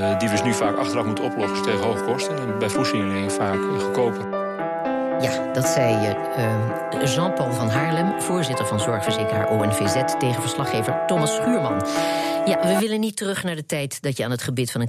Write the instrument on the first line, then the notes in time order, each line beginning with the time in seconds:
upright piano
Already playing: E3 A3
0.11 E3
0.37 G3
0.64 D4
0.90 G3
1.16 G4
1.43 G3
1.69 B4
1.95 G3
2.22 D5
2.48 G3
2.75 D4
3.01 G3
3.27 G4
3.53 G3
3.80 B4
4.07 G3
4.33 D5
4.59 E3
4.85 C4
5.11 E3
5.38 E4
5.64 E3
5.90 G4
6.17 E3
6.43 C5
6.69 E3
6.95 C4
7.22 E3
7.48 E4
7.75 E3
8.01 G4
8.27 E3
8.54 C5
8.80 E3
9.06 A3
9.32 E3
9.59 D4
9.85 E3
10.11 E4
10.38 E3
10.64 F#4
10.90 E3
11.16 A3
11.43 E3
11.69 D4
11.96 E3
12.22 E4
12.48 E3
12.75 F#4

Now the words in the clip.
we dus nu vaak achteraf moeten oplossen tegen hoge kosten. En bij vroegsignalering vaak goedkoper. Ja, dat zei uh, Jean-Paul van Haarlem, voorzitter van zorgverzekeraar ONVZ, tegen verslaggever Thomas Schuurman. Ja, we willen niet terug naar de tijd dat je aan het gebit van een